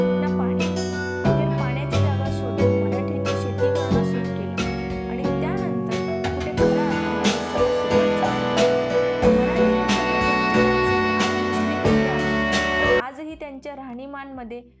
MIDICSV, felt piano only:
0, 0, Header, 1, 2, 480
1, 0, Start_track
1, 0, Key_signature, 2, "minor"
1, 0, Tempo, 664452
1, 906, Time_signature, 4, 2, 24, 8
1, 5713, Tempo, 657895
1, 9429, End_track
2, 0, Start_track
2, 0, Title_t, "Felt piano"
2, 0, Program_c, 0, 0
2, 0, Control_c, 0, 64, 127
2, 0, Note_on_c, 0, 35, 49
2, 0, Note_on_c, 0, 47, 48
2, 0, Note_on_c, 0, 54, 52
2, 0, Note_on_c, 0, 59, 48
2, 0, Note_on_c, 0, 62, 55
2, 0, Note_on_c, 0, 66, 64
2, 0, Note_on_c, 0, 71, 66
2, 0, Note_on_c, 0, 74, 96
2, 0, Note_on_c, 0, 76, 76
2, 0, Note_on_c, 0, 78, 77
2, 399, Note_off_c, 0, 74, 0
2, 546, Note_off_c, 0, 54, 0
2, 548, Note_off_c, 0, 59, 0
2, 548, Note_off_c, 0, 62, 0
2, 550, Note_off_c, 0, 71, 0
2, 643, Note_off_c, 0, 66, 0
2, 876, Note_off_c, 0, 35, 0
2, 876, Note_off_c, 0, 47, 0
2, 896, Note_on_c, 0, 55, 59
2, 898, Note_on_c, 0, 49, 52
2, 898, Note_on_c, 0, 61, 53
2, 900, Note_on_c, 0, 37, 51
2, 900, Note_on_c, 0, 64, 53
2, 901, Note_on_c, 0, 73, 60
2, 902, Note_off_c, 0, 76, 0
2, 902, Note_on_c, 0, 76, 84
2, 912, Note_on_c, 0, 67, 61
2, 916, Control_c, 0, 64, 0
2, 917, Note_off_c, 0, 78, 0
2, 1064, Control_c, 0, 64, 127
2, 1382, Note_off_c, 0, 73, 0
2, 1392, Note_on_c, 0, 73, 77
2, 1396, Note_off_c, 0, 76, 0
2, 1500, Note_off_c, 0, 55, 0
2, 1501, Note_off_c, 0, 61, 0
2, 1502, Note_off_c, 0, 64, 0
2, 1836, Note_off_c, 0, 67, 0
2, 1851, Note_off_c, 0, 73, 0
2, 1856, Note_on_c, 0, 55, 58
2, 1860, Note_on_c, 0, 61, 51
2, 1861, Note_on_c, 0, 64, 54
2, 1862, Note_on_c, 0, 73, 61
2, 1874, Note_on_c, 0, 71, 71
2, 2097, Note_off_c, 0, 73, 0
2, 2108, Note_on_c, 0, 73, 75
2, 2115, Note_off_c, 0, 71, 0
2, 2341, Note_off_c, 0, 73, 0
2, 2352, Note_on_c, 0, 73, 79
2, 2459, Note_off_c, 0, 55, 0
2, 2462, Note_off_c, 0, 61, 0
2, 2462, Note_off_c, 0, 64, 0
2, 2590, Note_on_c, 0, 71, 66
2, 2593, Note_off_c, 0, 73, 0
2, 2787, Note_off_c, 0, 49, 0
2, 2788, Note_off_c, 0, 37, 0
2, 2819, Note_on_c, 0, 30, 52
2, 2819, Note_on_c, 0, 42, 51
2, 2819, Note_on_c, 0, 58, 58
2, 2819, Note_on_c, 0, 61, 55
2, 2822, Note_on_c, 0, 66, 52
2, 2825, Note_on_c, 0, 73, 64
2, 2828, Control_c, 0, 64, 0
2, 2831, Note_off_c, 0, 71, 0
2, 2832, Note_on_c, 0, 70, 65
2, 2968, Control_c, 0, 64, 127
2, 3421, Note_off_c, 0, 58, 0
2, 3421, Note_off_c, 0, 61, 0
2, 3422, Note_off_c, 0, 66, 0
2, 3423, Note_off_c, 0, 73, 0
2, 3775, Note_on_c, 0, 58, 65
2, 3781, Note_on_c, 0, 61, 62
2, 3784, Note_on_c, 0, 66, 64
2, 3785, Note_on_c, 0, 73, 75
2, 4243, Note_off_c, 0, 70, 0
2, 4257, Note_off_c, 0, 73, 0
2, 4268, Note_on_c, 0, 73, 59
2, 4381, Note_off_c, 0, 73, 0
2, 4388, Note_off_c, 0, 58, 0
2, 4391, Note_off_c, 0, 61, 0
2, 4391, Note_on_c, 0, 76, 55
2, 4392, Note_off_c, 0, 66, 0
2, 4503, Note_off_c, 0, 76, 0
2, 4517, Note_on_c, 0, 78, 56
2, 4722, Note_off_c, 0, 30, 0
2, 4722, Note_off_c, 0, 42, 0
2, 4738, Note_off_c, 0, 78, 0
2, 4753, Note_on_c, 0, 71, 76
2, 4761, Control_c, 0, 64, 0
2, 4762, Note_on_c, 0, 62, 56
2, 4765, Note_on_c, 0, 52, 56
2, 4765, Note_on_c, 0, 56, 66
2, 4766, Note_on_c, 0, 40, 53
2, 4768, Note_on_c, 0, 64, 57
2, 4773, Note_on_c, 0, 68, 64
2, 4879, Control_c, 0, 64, 127
2, 5358, Note_off_c, 0, 62, 0
2, 5360, Note_off_c, 0, 56, 0
2, 5361, Note_off_c, 0, 64, 0
2, 5453, Note_off_c, 0, 68, 0
2, 5456, Note_on_c, 0, 74, 99
2, 5460, Note_off_c, 0, 71, 0
2, 5471, Note_on_c, 0, 71, 68
2, 5707, Note_off_c, 0, 71, 0
2, 5709, Note_on_c, 0, 56, 70
2, 5713, Note_on_c, 0, 62, 61
2, 5714, Note_on_c, 0, 64, 61
2, 5718, Note_on_c, 0, 71, 75
2, 5944, Note_on_c, 0, 78, 97
2, 5946, Note_off_c, 0, 74, 0
2, 5957, Note_on_c, 0, 74, 74
2, 6178, Note_off_c, 0, 74, 0
2, 6191, Note_on_c, 0, 76, 95
2, 6196, Note_off_c, 0, 71, 0
2, 6196, Note_off_c, 0, 78, 0
2, 6207, Note_on_c, 0, 71, 76
2, 6313, Note_off_c, 0, 56, 0
2, 6316, Note_off_c, 0, 62, 0
2, 6316, Note_off_c, 0, 64, 0
2, 6423, Note_off_c, 0, 71, 0
2, 6439, Note_off_c, 0, 76, 0
2, 6441, Note_on_c, 0, 74, 79
2, 6453, Note_on_c, 0, 71, 64
2, 6650, Note_off_c, 0, 52, 0
2, 6651, Note_off_c, 0, 40, 0
2, 6664, Note_off_c, 0, 71, 0
2, 6671, Note_on_c, 0, 62, 60
2, 6672, Note_on_c, 0, 57, 69
2, 6673, Note_on_c, 0, 47, 57
2, 6673, Note_on_c, 0, 78, 63
2, 6674, Note_on_c, 0, 35, 57
2, 6675, Note_on_c, 0, 71, 78
2, 6680, Control_c, 0, 64, 0
2, 6682, Note_on_c, 0, 73, 84
2, 6684, Note_off_c, 0, 74, 0
2, 6694, Note_on_c, 0, 69, 69
2, 6819, Control_c, 0, 64, 127
2, 6907, Note_off_c, 0, 69, 0
2, 6911, Note_off_c, 0, 71, 0
2, 6922, Note_on_c, 0, 71, 83
2, 6924, Note_off_c, 0, 73, 0
2, 6931, Note_on_c, 0, 67, 56
2, 7272, Note_off_c, 0, 62, 0
2, 7273, Note_off_c, 0, 57, 0
2, 7274, Note_off_c, 0, 78, 0
2, 7606, Note_off_c, 0, 71, 0
2, 7611, Note_off_c, 0, 67, 0
2, 7626, Note_on_c, 0, 57, 74
2, 7630, Note_on_c, 0, 62, 70
2, 7631, Note_on_c, 0, 66, 75
2, 7633, Note_on_c, 0, 71, 83
2, 8231, Note_off_c, 0, 57, 0
2, 8233, Note_off_c, 0, 62, 0
2, 8233, Note_off_c, 0, 66, 0
2, 8234, Note_off_c, 0, 71, 0
2, 8562, Note_off_c, 0, 35, 0
2, 8562, Note_off_c, 0, 47, 0
2, 8580, Note_on_c, 0, 57, 70
2, 8581, Note_on_c, 0, 66, 68
2, 8583, Note_on_c, 0, 50, 58
2, 8583, Note_on_c, 0, 62, 68
2, 8584, Note_on_c, 0, 38, 60
2, 8586, Note_on_c, 0, 69, 87
2, 8589, Note_on_c, 0, 74, 77
2, 8601, Control_c, 0, 64, 0
2, 8718, Control_c, 0, 64, 127
2, 9188, Note_off_c, 0, 57, 0
2, 9188, Note_off_c, 0, 66, 0
2, 9189, Note_off_c, 0, 62, 0
2, 9192, Note_off_c, 0, 74, 0
2, 9301, Note_on_c, 0, 74, 97
2, 9330, Note_off_c, 0, 69, 0
2, 9333, Note_on_c, 0, 71, 70
2, 9429, Note_off_c, 0, 38, 0
2, 9429, Note_off_c, 0, 50, 0
2, 9429, Note_off_c, 0, 71, 0
2, 9429, Note_off_c, 0, 74, 0
2, 9429, End_track
0, 0, End_of_file